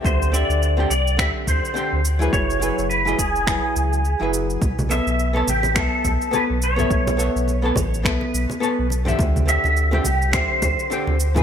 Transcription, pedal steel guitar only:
0, 0, Header, 1, 2, 480
1, 0, Start_track
1, 0, Key_signature, 2, "minor"
1, 0, Tempo, 571429
1, 42, Time_signature, 4, 2, 24, 8
1, 9594, End_track
2, 0, Start_track
2, 0, Title_t, "Pedal steel guitar"
2, 0, Program_c, 0, 26
2, 46, Note_on_c, 0, 72, 90
2, 279, Note_on_c, 0, 74, 88
2, 291, Note_off_c, 0, 72, 0
2, 749, Note_off_c, 0, 74, 0
2, 759, Note_on_c, 0, 74, 88
2, 997, Note_off_c, 0, 74, 0
2, 1000, Note_on_c, 0, 76, 111
2, 1065, Note_off_c, 0, 76, 0
2, 1246, Note_on_c, 0, 72, 81
2, 1691, Note_off_c, 0, 72, 0
2, 1955, Note_on_c, 0, 73, 110
2, 2405, Note_off_c, 0, 73, 0
2, 2432, Note_on_c, 0, 71, 91
2, 2674, Note_on_c, 0, 68, 83
2, 2685, Note_off_c, 0, 71, 0
2, 3605, Note_off_c, 0, 68, 0
2, 4124, Note_on_c, 0, 76, 97
2, 4570, Note_off_c, 0, 76, 0
2, 4615, Note_on_c, 0, 67, 87
2, 4832, Note_off_c, 0, 67, 0
2, 4856, Note_on_c, 0, 69, 92
2, 5339, Note_on_c, 0, 71, 86
2, 5343, Note_off_c, 0, 69, 0
2, 5402, Note_off_c, 0, 71, 0
2, 5574, Note_on_c, 0, 73, 92
2, 6784, Note_off_c, 0, 73, 0
2, 6784, Note_on_c, 0, 71, 92
2, 7455, Note_off_c, 0, 71, 0
2, 7971, Note_on_c, 0, 76, 104
2, 8451, Note_on_c, 0, 67, 95
2, 8461, Note_off_c, 0, 76, 0
2, 8670, Note_off_c, 0, 67, 0
2, 8679, Note_on_c, 0, 72, 105
2, 9594, Note_off_c, 0, 72, 0
2, 9594, End_track
0, 0, End_of_file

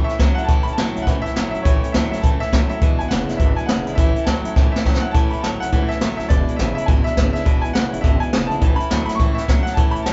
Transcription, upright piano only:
0, 0, Header, 1, 2, 480
1, 0, Start_track
1, 0, Key_signature, 3, "major"
1, 0, Tempo, 290276
1, 805, Time_signature, 4, 2, 24, 8
1, 16744, End_track
2, 0, Start_track
2, 0, Title_t, "Upright piano"
2, 0, Program_c, 0, 0
2, 70, Note_on_c, 0, 76, 102
2, 574, Note_on_c, 0, 78, 102
2, 604, Note_off_c, 0, 76, 0
2, 738, Note_on_c, 0, 81, 104
2, 786, Note_off_c, 0, 78, 0
2, 1045, Note_on_c, 0, 83, 102
2, 1082, Note_off_c, 0, 81, 0
2, 1127, Note_off_c, 0, 83, 0
2, 1205, Note_on_c, 0, 81, 96
2, 1690, Note_on_c, 0, 78, 93
2, 1742, Note_off_c, 0, 81, 0
2, 1773, Note_off_c, 0, 78, 0
2, 2012, Note_on_c, 0, 76, 115
2, 2467, Note_off_c, 0, 76, 0
2, 2492, Note_on_c, 0, 76, 93
2, 2686, Note_on_c, 0, 73, 88
2, 2707, Note_off_c, 0, 76, 0
2, 3180, Note_on_c, 0, 76, 78
2, 3204, Note_off_c, 0, 73, 0
2, 3468, Note_off_c, 0, 76, 0
2, 3493, Note_on_c, 0, 76, 88
2, 3665, Note_on_c, 0, 81, 92
2, 3688, Note_off_c, 0, 76, 0
2, 3974, Note_on_c, 0, 76, 115
2, 3989, Note_off_c, 0, 81, 0
2, 4430, Note_off_c, 0, 76, 0
2, 4456, Note_on_c, 0, 76, 105
2, 4940, Note_on_c, 0, 80, 95
2, 4961, Note_off_c, 0, 76, 0
2, 5098, Note_on_c, 0, 78, 80
2, 5114, Note_off_c, 0, 80, 0
2, 5574, Note_on_c, 0, 76, 83
2, 5613, Note_off_c, 0, 78, 0
2, 5893, Note_on_c, 0, 80, 95
2, 5906, Note_off_c, 0, 76, 0
2, 6049, Note_on_c, 0, 78, 80
2, 6091, Note_off_c, 0, 80, 0
2, 6519, Note_off_c, 0, 78, 0
2, 6534, Note_on_c, 0, 76, 93
2, 7013, Note_on_c, 0, 81, 76
2, 7053, Note_off_c, 0, 76, 0
2, 7802, Note_on_c, 0, 76, 86
2, 7932, Note_off_c, 0, 81, 0
2, 8280, Note_on_c, 0, 78, 88
2, 8318, Note_off_c, 0, 76, 0
2, 8454, Note_on_c, 0, 81, 94
2, 8468, Note_off_c, 0, 78, 0
2, 8771, Note_on_c, 0, 83, 85
2, 8789, Note_off_c, 0, 81, 0
2, 8949, Note_on_c, 0, 81, 85
2, 8973, Note_off_c, 0, 83, 0
2, 9032, Note_off_c, 0, 81, 0
2, 9262, Note_on_c, 0, 78, 102
2, 9733, Note_on_c, 0, 76, 103
2, 9769, Note_off_c, 0, 78, 0
2, 10175, Note_off_c, 0, 76, 0
2, 10200, Note_on_c, 0, 76, 95
2, 10394, Note_on_c, 0, 74, 99
2, 10408, Note_off_c, 0, 76, 0
2, 10852, Note_on_c, 0, 76, 87
2, 10855, Note_off_c, 0, 74, 0
2, 11135, Note_off_c, 0, 76, 0
2, 11160, Note_on_c, 0, 76, 96
2, 11345, Note_on_c, 0, 80, 98
2, 11348, Note_off_c, 0, 76, 0
2, 11428, Note_off_c, 0, 80, 0
2, 11644, Note_on_c, 0, 76, 108
2, 12099, Note_off_c, 0, 76, 0
2, 12124, Note_on_c, 0, 76, 101
2, 12592, Note_on_c, 0, 80, 104
2, 12637, Note_off_c, 0, 76, 0
2, 12788, Note_on_c, 0, 78, 96
2, 12802, Note_off_c, 0, 80, 0
2, 13246, Note_on_c, 0, 76, 98
2, 13298, Note_off_c, 0, 78, 0
2, 13562, Note_on_c, 0, 80, 107
2, 13582, Note_off_c, 0, 76, 0
2, 14001, Note_on_c, 0, 81, 110
2, 14024, Note_off_c, 0, 80, 0
2, 14485, Note_on_c, 0, 83, 109
2, 14532, Note_off_c, 0, 81, 0
2, 14950, Note_off_c, 0, 83, 0
2, 14975, Note_on_c, 0, 83, 100
2, 15058, Note_off_c, 0, 83, 0
2, 15135, Note_on_c, 0, 85, 107
2, 15454, Note_on_c, 0, 76, 97
2, 15482, Note_off_c, 0, 85, 0
2, 15920, Note_on_c, 0, 78, 100
2, 15975, Note_off_c, 0, 76, 0
2, 16104, Note_on_c, 0, 81, 100
2, 16139, Note_off_c, 0, 78, 0
2, 16391, Note_on_c, 0, 83, 106
2, 16445, Note_off_c, 0, 81, 0
2, 16473, Note_off_c, 0, 83, 0
2, 16577, Note_on_c, 0, 81, 90
2, 16744, Note_off_c, 0, 81, 0
2, 16744, End_track
0, 0, End_of_file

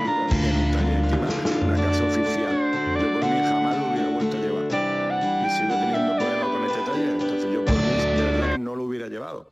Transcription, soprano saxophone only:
0, 0, Header, 1, 2, 480
1, 0, Start_track
1, 0, Tempo, 490998
1, 302, Time_signature, 3, 2, 24, 8
1, 8385, End_track
2, 0, Start_track
2, 0, Title_t, "Soprano saxophone"
2, 0, Program_c, 0, 64
2, 73, Note_on_c, 0, 82, 103
2, 301, Note_off_c, 0, 82, 0
2, 1742, Note_on_c, 0, 74, 92
2, 2411, Note_on_c, 0, 72, 93
2, 2426, Note_off_c, 0, 74, 0
2, 2888, Note_on_c, 0, 74, 98
2, 2902, Note_off_c, 0, 72, 0
2, 3150, Note_on_c, 0, 78, 114
2, 3165, Note_off_c, 0, 74, 0
2, 3888, Note_off_c, 0, 78, 0
2, 4623, Note_on_c, 0, 74, 96
2, 4988, Note_on_c, 0, 78, 103
2, 5002, Note_off_c, 0, 74, 0
2, 5319, Note_on_c, 0, 79, 108
2, 5334, Note_off_c, 0, 78, 0
2, 5567, Note_on_c, 0, 78, 108
2, 5582, Note_off_c, 0, 79, 0
2, 5804, Note_on_c, 0, 76, 96
2, 5819, Note_off_c, 0, 78, 0
2, 6041, Note_on_c, 0, 74, 97
2, 6056, Note_off_c, 0, 76, 0
2, 6287, Note_on_c, 0, 71, 90
2, 6301, Note_off_c, 0, 74, 0
2, 6775, Note_off_c, 0, 71, 0
2, 7496, Note_on_c, 0, 74, 96
2, 8180, Note_off_c, 0, 74, 0
2, 8225, Note_on_c, 0, 72, 104
2, 8385, Note_off_c, 0, 72, 0
2, 8385, End_track
0, 0, End_of_file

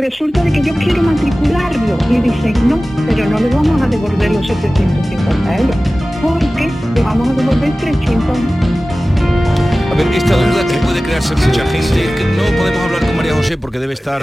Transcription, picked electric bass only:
0, 0, Header, 1, 3, 480
1, 0, Start_track
1, 0, Key_signature, -2, "minor"
1, 0, Tempo, 550964
1, 306, Time_signature, 4, 2, 24, 8
1, 11752, End_track
2, 0, Start_track
2, 0, Title_t, "Picked electric bass"
2, 0, Program_c, 0, 34
2, 308, Note_on_c, 0, 31, 100
2, 475, Note_off_c, 0, 31, 0
2, 669, Note_on_c, 0, 43, 90
2, 752, Note_off_c, 0, 43, 0
2, 786, Note_on_c, 0, 43, 89
2, 954, Note_off_c, 0, 43, 0
2, 1031, Note_on_c, 0, 36, 73
2, 1365, Note_off_c, 0, 36, 0
2, 1630, Note_on_c, 0, 39, 78
2, 1713, Note_off_c, 0, 39, 0
2, 1748, Note_on_c, 0, 39, 84
2, 1989, Note_off_c, 0, 39, 0
2, 1989, Note_on_c, 0, 38, 83
2, 2157, Note_off_c, 0, 38, 0
2, 2226, Note_on_c, 0, 39, 103
2, 2395, Note_off_c, 0, 39, 0
2, 2593, Note_on_c, 0, 51, 82
2, 2676, Note_off_c, 0, 51, 0
2, 2707, Note_on_c, 0, 51, 92
2, 2876, Note_off_c, 0, 51, 0
2, 3072, Note_on_c, 0, 39, 79
2, 3155, Note_off_c, 0, 39, 0
2, 3186, Note_on_c, 0, 41, 96
2, 3272, Note_off_c, 0, 41, 0
2, 3311, Note_on_c, 0, 43, 81
2, 3395, Note_off_c, 0, 43, 0
2, 3552, Note_on_c, 0, 41, 88
2, 3636, Note_off_c, 0, 41, 0
2, 3666, Note_on_c, 0, 53, 100
2, 3752, Note_off_c, 0, 53, 0
2, 3912, Note_on_c, 0, 41, 85
2, 3995, Note_off_c, 0, 41, 0
2, 4030, Note_on_c, 0, 30, 91
2, 4114, Note_off_c, 0, 30, 0
2, 4149, Note_on_c, 0, 31, 107
2, 4317, Note_off_c, 0, 31, 0
2, 4512, Note_on_c, 0, 43, 96
2, 4596, Note_off_c, 0, 43, 0
2, 4626, Note_on_c, 0, 43, 103
2, 4795, Note_off_c, 0, 43, 0
2, 4870, Note_on_c, 0, 36, 86
2, 5206, Note_off_c, 0, 36, 0
2, 5470, Note_on_c, 0, 39, 79
2, 5554, Note_off_c, 0, 39, 0
2, 5702, Note_on_c, 0, 48, 84
2, 5789, Note_off_c, 0, 48, 0
2, 5949, Note_on_c, 0, 46, 92
2, 6034, Note_off_c, 0, 46, 0
2, 6070, Note_on_c, 0, 39, 110
2, 6238, Note_off_c, 0, 39, 0
2, 6431, Note_on_c, 0, 51, 83
2, 6515, Note_off_c, 0, 51, 0
2, 6551, Note_on_c, 0, 51, 99
2, 6719, Note_off_c, 0, 51, 0
2, 6918, Note_on_c, 0, 39, 87
2, 7033, Note_off_c, 0, 39, 0
2, 7033, Note_on_c, 0, 41, 96
2, 7116, Note_off_c, 0, 41, 0
2, 7157, Note_on_c, 0, 39, 96
2, 7239, Note_off_c, 0, 39, 0
2, 7399, Note_on_c, 0, 41, 82
2, 7480, Note_off_c, 0, 41, 0
2, 7513, Note_on_c, 0, 53, 98
2, 7596, Note_off_c, 0, 53, 0
2, 7761, Note_on_c, 0, 41, 80
2, 7841, Note_off_c, 0, 41, 0
2, 7877, Note_on_c, 0, 30, 76
2, 7958, Note_off_c, 0, 30, 0
2, 7991, Note_on_c, 0, 31, 104
2, 8158, Note_off_c, 0, 31, 0
2, 8238, Note_on_c, 0, 31, 110
2, 8403, Note_off_c, 0, 31, 0
2, 8714, Note_on_c, 0, 36, 80
2, 8880, Note_off_c, 0, 36, 0
2, 8954, Note_on_c, 0, 36, 86
2, 9119, Note_off_c, 0, 36, 0
2, 9433, Note_on_c, 0, 48, 101
2, 9515, Note_off_c, 0, 48, 0
2, 9676, Note_on_c, 0, 36, 85
2, 9798, Note_off_c, 0, 36, 0
2, 9798, Note_on_c, 0, 38, 85
2, 9911, Note_off_c, 0, 38, 0
2, 9911, Note_on_c, 0, 39, 101
2, 10077, Note_off_c, 0, 39, 0
2, 10155, Note_on_c, 0, 39, 101
2, 10319, Note_off_c, 0, 39, 0
2, 10634, Note_on_c, 0, 43, 83
2, 10868, Note_off_c, 0, 43, 0
2, 10868, Note_on_c, 0, 41, 98
2, 11034, Note_off_c, 0, 41, 0
2, 11347, Note_on_c, 0, 41, 92
2, 11513, Note_off_c, 0, 41, 0
2, 11587, Note_on_c, 0, 30, 78
2, 11752, Note_off_c, 0, 30, 0
2, 11752, End_track
3, 0, Start_track
3, 0, Title_t, "Muted picked electric bass strokes"
3, 5589, Note_on_c, 9, 29, 46
3, 5676, Note_off_c, 9, 29, 0
3, 11752, End_track
0, 0, End_of_file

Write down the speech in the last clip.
Resulta de que yo quiero matricularlo y dicen, no, pero no le vamos a devolver los 750 euros, porque le vamos a devolver 300 A ver, esta Bueno, duda que eh, puede crearse mucha sí, gente, sí. no podemos hablar con María José porque debe estar...